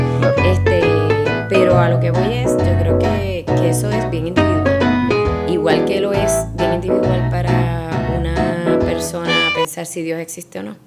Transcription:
Already playing: upright bass E1, steel-string acoustic guitar E3 B3 D4 G#4, hollow-body jazz guitar D5
0.22 hollow-body jazz guitar C#5
0.36 upright bass F#1, steel-string acoustic guitar E3 B3 D4 G#4, hollow-body jazz guitar B4
0.66 hollow-body jazz guitar A4
0.80 upright bass G#1, steel-string acoustic guitar E3 B3 D4 G#4, hollow-body jazz guitar G#4
1.10 hollow-body jazz guitar A4
1.25 upright bass A1, steel-string acoustic guitar E3 B3 D4 G#4, hollow-body jazz guitar B4
1.54 upright piano F#3 A3 B3 C#4 D#4, hollow-body jazz guitar D#5
1.70 upright bass B1, steel-string acoustic guitar B2 F#3 A3 D#4 F#4
2.14 steel-string acoustic guitar B2 F#3 A3 D#4 F#4
2.44 upright piano F#3 A3 B3 C#4 D#4
2.58 upright bass F#1, steel-string acoustic guitar B2 F#3 A3 D#4 F#4
2.88 upright piano F#3 A3 B3 C#4 D#4
3.03 steel-string acoustic guitar B2 F#3 A3 D#4 F#4
3.47 upright bass B1, steel-string acoustic guitar B2 F#3 A3 D#4 F#4, upright piano F#3 A3 B3 C#4 D#4
3.91 steel-string acoustic guitar B2 F#3 A3 D#4 F#4
4.36 upright bass F#1, steel-string acoustic guitar B2 F#3 A3 D#4 F#4, hollow-body jazz guitar D#4 D#5
4.66 hollow-body jazz guitar C#4 C#5
4.80 steel-string acoustic guitar B2 F#3 A3 D#4 F#4, hollow-body jazz guitar B3 B4
5.10 hollow-body jazz guitar G#3 G#4
5.25 upright bass E2, steel-string acoustic guitar E3 B3 D4 G#4
5.69 steel-string acoustic guitar E3 B3 D4 G#4, upright piano F#3 G#3 B3 D4 E4
6.14 upright bass A1, steel-string acoustic guitar E3 G3 C#4 E4 A4
6.58 steel-string acoustic guitar E3 G3 C#4 E4 A4
6.88 upright piano F#3 A3 B3 C#4 D#4
7.03 upright bass B1, steel-string acoustic guitar B2 F#3 A3 D#4 F#4
7.47 steel-string acoustic guitar B2 F#3 A3 D#4 F#4
7.92 upright bass C#2, steel-string acoustic guitar B2 F#3 A3 D#4 F#4
8.36 upright bass D#2, steel-string acoustic guitar B2 F#3 A3 D#4 F#4
8.65 upright piano F#3 G#3 B3 D4 E4
8.80 upright bass E2, steel-string acoustic guitar E3 B3 D4 G#4
9.25 steel-string acoustic guitar E3 B3 D4 G#4, fiddle D5
9.56 fiddle B4

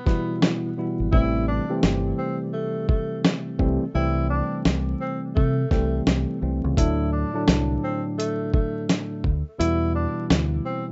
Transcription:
0.06 tine electric piano B2 E3 G3 B3 E4, tenor saxophone B3, kick, snare
0.42 snare
0.77 tine electric piano B2 E3 G3 B3 E4
1.00 fingered electric bass G#1
1.12 fingered electric bass A1, tine electric piano C3 E3 G3 A3 C4, tenor saxophone E4, kick
1.48 tenor saxophone D4
1.69 tine electric piano C3 E3 G3 A3 C4
1.83 fingered electric bass G1, snare
2.18 tenor saxophone C4
2.53 tenor saxophone A3
2.88 tenor saxophone A3, kick
3.25 snare
3.59 fingered electric bass C2, tine electric piano C3 E3 G3 A3 C4, kick
3.94 fingered electric bass C2, tine electric piano C3 E3 G3 A3 C4, tenor saxophone E4
4.30 tenor saxophone D4
4.65 fingered electric bass C2, snare
5.01 tenor saxophone C4
5.35 fingered electric bass C3, tenor saxophone A3, kick
5.71 fingered electric bass C2, tine electric piano C3 E3 G3 A3 C4, tenor saxophone A3, kick, snare
6.07 fingered electric bass C2, snare
6.41 fingered electric bass C2, tine electric piano C3 E3 G3 A3 C4
6.64 fingered electric bass C#2
6.76 fingered electric bass D2, tine electric piano A2 D3 F#3 A3 D4, tenor saxophone E4, kick, closed hi-hat
7.12 tenor saxophone D4
7.34 tine electric piano A2 D3 F#3 A3 D4
7.48 fingered electric bass C2, snare, closed hi-hat
7.84 tenor saxophone C4
8.18 tenor saxophone A3, closed hi-hat
8.54 tenor saxophone A3, kick
8.89 snare, closed hi-hat
9.24 fingered electric bass D2, kick
9.58 fingered electric bass E2, tine electric piano B2 E3 G3 B3 E4, tenor saxophone E4, closed hi-hat
9.95 tenor saxophone D4
10.30 fingered electric bass D2, snare, closed hi-hat
10.65 tenor saxophone C4

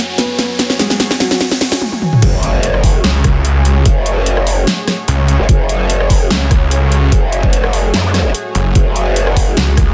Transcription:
Already playing: analog synth pad F#3 F#4 C#5 G#5, riser
0.18 grand piano B3 B4, snare, closed hi-hat
0.39 snare, closed hi-hat
0.59 snare, closed hi-hat
0.70 snare
0.79 grand piano G#3 G#4, snare, closed hi-hat
0.90 snare
1.00 snare, closed hi-hat
1.11 snare
1.20 grand piano F#3 F#4, snare, closed hi-hat
1.31 snare
1.41 snare, closed hi-hat
1.51 snare
1.61 snare, closed hi-hat
1.72 snare
1.81 high tom
1.92 high tom
2.02 mid tom
2.13 mid tom
2.22 wobble bass F#1, analog synth pad A3 F#4 G#4 C#5, kick, closed hi-hat, crash, impact
2.43 closed hi-hat
2.63 closed hi-hat
2.74 cross-stick
2.84 kick, open hi-hat
3.04 detuned saw bass C#2, snare, closed hi-hat
3.24 kick, cross-stick, closed hi-hat
3.45 closed hi-hat
3.65 closed hi-hat
3.86 wobble bass F#1, kick, closed hi-hat
4.06 closed hi-hat
4.26 closed hi-hat
4.37 cross-stick
4.47 open hi-hat
4.67 snare, closed hi-hat
4.88 cross-stick, snare, closed hi-hat
5.08 detuned saw bass C#2, closed hi-hat
5.28 closed hi-hat
5.39 wobble bass F#1
5.49 wobble bass F#1, kick, closed hi-hat
5.69 closed hi-hat
5.90 closed hi-hat
6.00 cross-stick
6.10 kick, open hi-hat
6.30 detuned saw bass C#2, snare, closed hi-hat
6.51 kick, cross-stick, closed hi-hat
6.71 closed hi-hat
6.92 closed hi-hat
7.12 wobble bass F#1, kick, closed hi-hat
7.32 closed hi-hat
7.43 kick
7.53 closed hi-hat
7.64 cross-stick
7.73 open hi-hat
7.94 wobble bass F#2, snare, closed hi-hat
8.14 cross-stick, snare, closed hi-hat
8.35 closed hi-hat
8.55 detuned saw bass F#1, closed hi-hat
8.75 wobble bass F#1, analog synth pad F#5, kick, closed hi-hat
8.96 closed hi-hat
9.16 closed hi-hat
9.27 cross-stick
9.37 kick, open hi-hat
9.57 detuned saw bass C#2, snare, closed hi-hat
9.77 kick, cross-stick, closed hi-hat

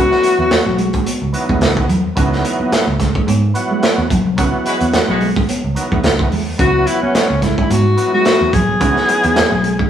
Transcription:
Already playing: tonewheel organ E3 F#3 B3 F#4, tenor saxophone F#4
0.11 snare
0.23 muted clean electric guitar stroke, closed hi-hat
0.39 picked electric bass E2, clean electric guitar B3
0.51 muted picked electric bass stroke, snare, closed hi-hat
0.66 picked electric bass B1
0.78 clean electric guitar G#3, closed hi-hat
0.93 clean electric guitar G#3, kick, closed hi-hat
1.06 clean electric guitar B3, closed hi-hat
1.22 picked electric bass C#2, muted clean electric guitar stroke
1.33 tonewheel organ E3 F#3 B3 D#4, closed hi-hat
1.49 picked electric bass E2, clean electric guitar G#3, kick
1.61 picked electric bass C#2, snare, closed hi-hat
1.77 kick
1.89 picked electric bass E2, clean electric guitar F#3, closed hi-hat
2.16 picked electric bass C#2, tonewheel organ E3 F#3 B3 D#4, clean electric guitar C#4, kick, closed hi-hat
2.33 snare
2.44 muted clean electric guitar stroke, closed hi-hat
2.60 clean electric guitar B3, muted picked electric bass stroke
2.72 muted picked electric bass stroke, muted clean electric guitar stroke, snare, closed hi-hat
2.87 picked electric bass C#2
3.00 clean electric guitar G#3, kick, snare, closed hi-hat
3.15 clean electric guitar G#3, kick
3.27 picked electric bass G#2, clean electric guitar B3, closed hi-hat
3.44 muted clean electric guitar stroke
3.54 tonewheel organ E3 F#3 B3 F#4, closed hi-hat
3.71 clean electric guitar G#3
3.83 snare, closed hi-hat
3.98 picked electric bass E2
4.10 picked electric bass A#1, clean electric guitar F#3, kick, closed hi-hat
4.26 picked electric bass B1
4.37 picked electric bass C#2, tonewheel organ D#3 F#3 B3 F#4, clean electric guitar C#4, kick, closed hi-hat
4.43 tonewheel organ E3
4.66 horn section G#3 F#4 B4, muted clean electric guitar stroke, closed hi-hat
4.80 picked electric bass E2, clean electric guitar B3, closed hi-hat
4.93 muted clean electric guitar stroke, muted picked electric bass stroke, snare, closed hi-hat
5.08 picked electric bass B1, horn section G#3 F#4 B4
5.21 clean electric guitar G#3, open hi-hat
5.36 clean electric guitar G#3, kick
5.49 clean electric guitar B3, closed hi-hat
5.64 picked electric bass C#2, muted clean electric guitar stroke
5.75 tonewheel organ D#3 F#3 B3 D#4, closed hi-hat
5.82 tonewheel organ E3
5.91 picked electric bass E2, clean electric guitar G#3, kick
6.03 picked electric bass C#2, snare, closed hi-hat
6.19 kick
6.31 picked electric bass E2, clean electric guitar G#3, open hi-hat
6.58 picked electric bass C#2, tonewheel organ E3 F#3 B3 F#4, clean electric guitar C#4, tenor saxophone F#4, kick, closed hi-hat
6.87 tenor saxophone E4, muted clean electric guitar stroke, closed hi-hat
7.02 clean electric guitar B3, tenor saxophone C#4, muted picked electric bass stroke
7.15 muted clean electric guitar stroke, muted picked electric bass stroke, snare, closed hi-hat
7.30 picked electric bass C#2
7.42 clean electric guitar G#3, tenor saxophone E4, kick, snare, closed hi-hat
7.58 clean electric guitar G#3, tenor saxophone E4, kick
7.70 picked electric bass G#2, clean electric guitar B3, tenor saxophone F#4, closed hi-hat
7.86 muted clean electric guitar stroke
7.97 tonewheel organ E3 F#3 B3 D#4, closed hi-hat
8.14 clean electric guitar G#3, tenor saxophone F#4
8.25 snare, closed hi-hat
8.41 picked electric bass E2
8.53 picked electric bass A#1, clean electric guitar F#3, tenor saxophone G#4, kick, closed hi-hat
8.69 picked electric bass B1
8.80 picked electric bass C#2, tonewheel organ E3 F#3 B3 D#4, clean electric guitar C#4, kick, closed hi-hat
8.96 snare
9.08 muted clean electric guitar stroke, closed hi-hat
9.23 picked electric bass E2, clean electric guitar B3, closed hi-hat
9.36 muted picked electric bass stroke, muted clean electric guitar stroke, snare, closed hi-hat
9.52 picked electric bass B1
9.64 clean electric guitar G#3, closed hi-hat
9.79 clean electric guitar G#3, kick

